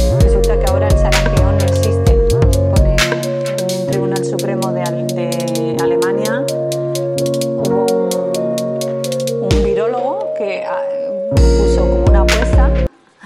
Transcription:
0.00 0.11 A#1 loud
0.00 3.89 C#3 medium
0.00 0.19 A#3 medium
0.00 0.17 F4 medium
0.00 0.17 C#5 medium
0.10 0.20 C#3 loud
0.20 0.69 F#1 loud
0.20 3.89 A#3 medium
0.20 2.05 F#4 medium
0.20 0.54 A#4 loud
0.20 kick loud
0.20 closed hi-hat medium
0.44 closed hi-hat medium
0.56 0.66 C5 medium
0.67 0.89 F#2 loud
0.67 0.89 C#5 medium
0.67 closed hi-hat medium
0.90 1.35 F#1 loud
0.90 1.34 D#5 medium
0.90 kick loud
0.90 closed hi-hat medium
1.14 clap loud
1.14 closed hi-hat medium
1.26 cross-stick medium
1.37 2.04 F#2 loud
1.37 1.58 C#5 medium
1.37 kick medium
1.37 closed hi-hat medium
1.60 1.82 C5 medium
1.60 closed hi-hat medium
1.68 closed hi-hat medium
1.76 closed hi-hat soft
1.83 2.05 A#4 medium
1.83 closed hi-hat medium
2.07 2.31 F#1 loud
2.07 3.91 F4 medium
2.07 2.40 A#4 loud
2.07 kick loud
2.07 closed hi-hat medium
2.30 2.42 C#3 loud
2.30 closed hi-hat medium
2.42 2.75 F#2 loud
2.42 2.52 C5 medium
2.42 kick loud
2.53 2.75 C#5 medium
2.53 closed hi-hat medium
2.76 2.99 F#1 loud
2.76 3.20 D#5 medium
2.76 kick loud
2.76 closed hi-hat medium
3.00 clap loud
3.00 closed hi-hat medium
3.12 cross-stick loud
3.23 3.89 C#5 medium
3.23 closed hi-hat medium
3.46 closed hi-hat soft
3.58 closed hi-hat medium
3.69 open hi-hat medium
3.88 5.71 C#3 medium
3.88 5.74 A#3 medium
3.93 7.61 C#3 medium
3.93 5.77 A#3 medium
3.93 7.61 F4 medium
3.93 5.76 F4 medium
3.93 4.26 A#4 loud
3.93 closed hi-hat medium
3.99 5.78 A#4 medium
4.16 closed hi-hat medium
4.28 4.38 C5 medium
4.38 4.60 C#5 medium
4.38 closed hi-hat medium
4.62 5.06 D#5 medium
4.62 closed hi-hat medium
4.86 closed hi-hat medium
5.09 5.30 C#5 medium
5.09 closed hi-hat medium
5.32 5.54 C5 medium
5.32 closed hi-hat medium
5.40 closed hi-hat medium
5.48 closed hi-hat soft
5.55 5.77 A#4 medium
5.55 closed hi-hat medium
5.73 7.13 C#3 medium
5.73 7.14 A#3 medium
5.79 7.63 A#3 medium
5.79 7.16 F4 medium
5.79 6.12 A#4 medium
5.79 closed hi-hat medium
5.84 7.18 A#4 medium
6.02 closed hi-hat medium
6.14 6.24 C5 medium
6.25 6.47 C#5 medium
6.25 closed hi-hat medium
6.48 6.92 D#5 medium
6.48 closed hi-hat medium
6.72 closed hi-hat medium
6.95 7.61 C#5 medium
6.95 closed hi-hat medium
7.16 7.58 C#3 medium
7.16 7.61 A#3 soft
7.16 7.65 F4 soft
7.16 closed hi-hat medium
7.21 7.66 C#5 medium
7.26 closed hi-hat medium
7.34 closed hi-hat soft
7.41 closed hi-hat medium
7.59 9.44 C#3 medium
7.59 9.46 A#3 medium
7.64 9.49 C#3 medium
7.64 9.49 A#3 medium
7.64 9.49 F#4 medium
7.64 9.48 F#4 medium
7.64 7.98 A#4 loud
7.64 closed hi-hat medium
7.70 9.50 A#4 medium
7.88 closed hi-hat medium
8.00 8.10 C5 medium
8.11 8.33 C#5 medium
8.11 closed hi-hat medium
8.35 8.78 D#5 medium
8.35 closed hi-hat medium
8.58 closed hi-hat medium
8.81 9.03 C#5 medium
8.81 closed hi-hat medium
9.04 9.26 C5 medium
9.04 closed hi-hat medium
9.12 closed hi-hat medium
9.20 closed hi-hat soft
9.27 9.49 A#4 medium
9.27 closed hi-hat medium
9.51 9.85 A#4 loud
9.51 kick loud
9.51 snare medium
9.86 9.96 C5 medium
9.97 10.19 C#5 medium
10.20 10.64 D#5 medium
10.67 11.33 C#5 medium
11.31 12.87 C#3 medium
11.31 12.87 A#3 medium
11.37 12.04 A#1 loud
11.37 12.87 C#3 medium
11.37 12.87 A#3 medium
11.37 12.87 F4 medium
11.37 11.70 A#4 loud
11.37 kick loud
11.37 crash medium
11.43 12.87 A#4 medium
11.73 11.83 C5 medium
11.83 12.04 C#5 medium
12.07 12.51 A#1 loud
12.07 12.50 D#5 medium
12.07 kick loud
12.30 clap loud
12.42 cross-stick medium
12.53 12.87 A#1 loud
12.53 12.75 C#5 medium
12.53 kick medium
12.77 12.87 C5 medium

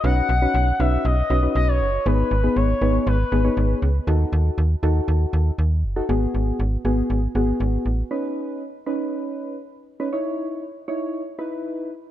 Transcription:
0.04 0.22 B1 loud
0.04 0.30 C#4 medium
0.04 0.30 D#4 medium
0.04 0.30 F#4 medium
0.04 0.30 B4 medium
0.04 0.81 F#5 loud
0.29 0.47 B1 loud
0.42 0.68 C#4 medium
0.42 0.68 D#4 medium
0.42 0.68 F#4 medium
0.42 0.68 B4 medium
0.54 0.72 B1 loud
0.80 0.97 B1 loud
0.80 1.14 C#4 medium
0.80 1.14 D#4 medium
0.80 1.14 F#4 medium
0.80 1.14 B4 medium
0.80 1.07 E5 loud
1.05 1.23 B1 loud
1.05 1.55 D#5 loud
1.30 1.48 B1 loud
1.30 1.39 C#4 medium
1.30 1.39 D#4 medium
1.30 1.39 F#4 medium
1.30 1.39 B4 medium
1.43 1.86 C#4 medium
1.43 1.86 D#4 medium
1.43 1.86 F#4 medium
1.43 1.86 B4 medium
1.55 1.82 B1 loud
1.55 1.70 D#5 medium
1.68 2.07 C#5 loud
1.81 1.98 F#1 medium
2.06 2.23 G#1 loud
2.06 2.32 B3 medium
2.06 2.32 D#4 medium
2.06 2.32 G#4 medium
2.06 2.32 B4 medium
2.06 2.58 B4 loud
2.31 2.49 G#1 loud
2.43 2.70 B3 medium
2.43 2.69 D#4 medium
2.43 2.69 G#4 medium
2.43 2.70 B4 medium
2.56 2.74 G#1 loud
2.56 3.06 C#5 loud
2.81 2.99 G#1 loud
2.81 3.16 B3 medium
2.81 3.16 D#4 medium
2.81 3.16 G#4 medium
2.81 3.16 B4 medium
3.07 3.24 G#1 loud
3.07 3.78 B4 medium
3.32 3.50 G#1 loud
3.32 3.41 B3 medium
3.32 3.41 D#4 medium
3.32 3.41 G#4 medium
3.32 3.41 B4 medium
3.44 3.88 B3 medium
3.44 3.88 D#4 medium
3.44 3.88 G#4 medium
3.44 3.88 C#5 medium
3.57 3.75 G#1 loud
3.82 4.00 C#2 medium
4.07 4.25 D#2 loud
4.07 4.59 D#4 medium
4.07 4.59 F#4 medium
4.07 4.59 A4 medium
4.33 4.50 D#2 loud
4.58 4.75 D#2 loud
4.83 5.01 D#2 loud
4.83 5.52 D#4 medium
4.83 5.52 F#4 medium
4.83 5.52 A4 loud
5.08 5.26 D#2 loud
5.33 5.51 D#2 loud
5.58 5.85 D#2 loud
5.84 6.02 F#1 medium
5.96 6.05 D#4 medium
5.96 6.05 F#4 medium
5.96 6.05 A4 medium
6.09 6.27 G#1 loud
6.09 6.61 B3 medium
6.09 6.61 F#4 medium
6.09 6.61 G#4 loud
6.34 6.52 G#1 medium
6.59 6.77 G#1 loud
6.85 7.02 G#1 loud
6.85 7.19 B3 medium
6.85 7.19 F#4 medium
6.85 7.19 G#4 loud
7.10 7.28 G#1 loud
7.35 7.53 G#1 loud
7.35 7.87 B3 medium
7.35 7.87 F#4 medium
7.35 7.87 G#4 loud
7.60 7.78 G#1 loud
7.86 8.03 A1 medium
8.11 8.63 C#4 medium
8.11 8.63 D#4 medium
8.11 8.63 B4 medium
8.86 9.56 C#4 medium
8.86 9.56 D#4 medium
8.86 9.56 B4 medium
10.00 10.08 C#4 medium
10.00 10.08 D#4 medium
10.00 10.08 B4 medium
10.13 10.64 D#4 medium
10.13 10.64 E4 medium
10.13 10.64 C#5 medium
10.88 11.23 D#4 medium
10.88 11.23 E4 medium
10.88 11.23 C#5 medium
11.39 11.90 D#4 medium
11.39 11.90 E4 medium
11.39 11.91 B4 medium

